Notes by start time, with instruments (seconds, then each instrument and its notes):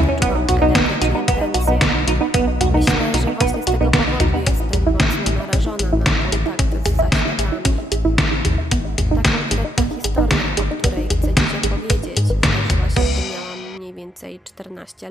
0.08 clean electric guitar C#4, synth arpeggio sound C#4
0.22 analog synth bass B1, clean electric guitar B3, synth arpeggio sound B3, kick, closed hi-hat
0.35 synth arpeggio sound D#4
0.48 analog synth bass B1, clean electric guitar F#4, synth arpeggio sound F#4, closed hi-hat, mid tom
0.62 clean electric guitar B3, synth arpeggio sound D#4
0.75 analog synth bass B1, synth arpeggio sound B3, clean electric guitar B3, kick, snare, closed hi-hat
0.89 synth arpeggio sound D#4
1.02 analog synth bass B1, clean electric guitar D#4, synth arpeggio sound F#4, closed hi-hat
1.15 clean electric guitar B3, synth arpeggio sound D#4
1.28 analog synth bass B1, synth arpeggio sound B3, clean electric guitar B3, kick, closed hi-hat
1.41 synth arpeggio sound D#4
1.54 analog synth bass B1, synth arpeggio sound F#4, clean electric guitar F#4, closed hi-hat
1.67 analog synth bass B1, clean electric guitar B3, synth arpeggio sound D#4
1.81 analog synth bass B1, synth arpeggio sound B3, clean electric guitar B3, kick, snare, closed hi-hat
1.94 synth arpeggio sound D#4
2.07 analog synth bass B1, clean electric guitar D#4, synth arpeggio sound F#4, closed hi-hat
2.21 clean electric guitar B3, synth arpeggio sound D#4
2.34 analog synth bass B1, synth arpeggio sound B3, clean electric guitar B3, kick, closed hi-hat
2.47 synth arpeggio sound D#4
2.61 analog synth bass B1, synth arpeggio sound F#4, clean electric guitar F#4, closed hi-hat, mid tom
2.74 clean electric guitar B3, synth arpeggio sound D#4
2.87 analog synth bass B1, synth arpeggio sound B3, clean electric guitar B3, kick, snare, closed hi-hat
3.01 synth arpeggio sound D#4
3.14 analog synth bass B1, clean electric guitar D#4, synth arpeggio sound F#4, closed hi-hat
3.27 clean electric guitar B3, synth arpeggio sound D#4
3.40 analog synth bass B1, clean electric guitar B3, synth arpeggio sound B3, kick, closed hi-hat
3.54 synth arpeggio sound D#4
3.67 analog synth bass B1, clean electric guitar F#4, synth arpeggio sound F#4, closed hi-hat
3.81 analog synth bass B1, clean electric guitar B3, synth arpeggio sound D#4
3.93 analog synth bass B1, clean electric guitar B3, synth arpeggio sound B3, kick, snare, closed hi-hat
4.07 synth arpeggio sound D#4
4.20 analog synth bass B1, clean electric guitar D#4, synth arpeggio sound F#4, closed hi-hat, mid tom
4.33 clean electric guitar B3, synth arpeggio sound D#4
4.47 analog synth bass A1, synth arpeggio sound C#4, kick, closed hi-hat
4.60 synth arpeggio sound E4
4.73 analog synth bass A1, synth arpeggio sound G#4, closed hi-hat, mid tom
4.87 synth arpeggio sound E4
5.00 analog synth bass A1, synth arpeggio sound C#4, kick, snare, closed hi-hat
5.13 synth arpeggio sound E4
5.26 analog synth bass A1, synth arpeggio sound G#4, closed hi-hat
5.40 synth arpeggio sound E4
5.53 analog synth bass A1, synth arpeggio sound C#4, kick, closed hi-hat
5.66 synth arpeggio sound E4
5.79 analog synth bass A1, synth arpeggio sound G#4, closed hi-hat
5.93 analog synth bass A1, synth arpeggio sound E4
6.06 analog synth bass A1, synth arpeggio sound C#4, kick, snare, closed hi-hat
6.19 synth arpeggio sound E4
6.32 analog synth bass A1, synth arpeggio sound G#4, closed hi-hat
6.46 synth arpeggio sound E4
6.59 analog synth bass A1, synth arpeggio sound C#4, kick, closed hi-hat
6.72 synth arpeggio sound E4
6.85 analog synth bass A1, synth arpeggio sound G#4, closed hi-hat, mid tom
6.99 synth arpeggio sound E4
7.12 analog synth bass A1, synth arpeggio sound C#4, kick, snare, closed hi-hat
7.25 synth arpeggio sound E4
7.38 analog synth bass A1, synth arpeggio sound G#4, closed hi-hat
7.52 synth arpeggio sound E4
7.65 analog synth bass A1, synth arpeggio sound C#4, kick, closed hi-hat
7.78 synth arpeggio sound E4
7.92 analog synth bass A1, synth arpeggio sound G#4, closed hi-hat
8.05 analog synth bass A1, synth arpeggio sound E4
8.18 analog synth bass A1, synth arpeggio sound C#4, kick, snare, closed hi-hat
8.31 synth arpeggio sound E4
8.45 analog synth bass A1, synth arpeggio sound G#4, closed hi-hat, mid tom
8.58 synth arpeggio sound E4
8.71 analog synth bass G#1, synth arpeggio sound B3, kick, closed hi-hat
8.85 synth arpeggio sound D#4
8.98 analog synth bass G#1, synth arpeggio sound G#4, closed hi-hat, mid tom
9.11 synth arpeggio sound D#4
9.25 analog synth bass G#1, synth arpeggio sound B3, kick, snare, closed hi-hat
9.38 synth arpeggio sound D#4
9.51 analog synth bass G#1, synth arpeggio sound G#4, closed hi-hat
9.65 synth arpeggio sound D#4
9.78 analog synth bass G#1, synth arpeggio sound B3, kick, closed hi-hat
9.91 synth arpeggio sound D#4
10.04 analog synth bass G#1, synth arpeggio sound G#4, closed hi-hat
10.18 analog synth bass G#1, synth arpeggio sound D#4
10.31 analog synth bass G#1, synth arpeggio sound B3, kick, snare, closed hi-hat
10.44 synth arpeggio sound D#4
10.57 analog synth bass G#1, synth arpeggio sound G#4, closed hi-hat
10.71 synth arpeggio sound D#4
10.84 analog synth bass G#1, synth arpeggio sound B3, kick, closed hi-hat
10.97 synth arpeggio sound D#4
11.10 analog synth bass G#1, synth arpeggio sound G#4, closed hi-hat, mid tom
11.24 synth arpeggio sound D#4
11.37 analog synth bass G#1, synth arpeggio sound B3, kick, snare, closed hi-hat
11.50 synth arpeggio sound D#4
11.63 analog synth bass G#1, synth arpeggio sound G#4, closed hi-hat
11.77 synth arpeggio sound D#4
11.90 analog synth bass G#1, synth arpeggio sound B3, kick, closed hi-hat
12.03 synth arpeggio sound D#4
12.17 analog synth bass G#2, synth arpeggio sound G#4, closed hi-hat
12.30 analog synth bass G#1, synth arpeggio sound B4
12.43 analog synth bass G#2, synth arpeggio sound B3, kick, snare, closed hi-hat
12.57 synth arpeggio sound G#4
12.70 analog synth bass G#1, synth arpeggio sound B5, closed hi-hat, mid tom
12.83 synth arpeggio sound D#5
12.96 analog synth bass C#2, synth arpeggio sound B3, kick, crash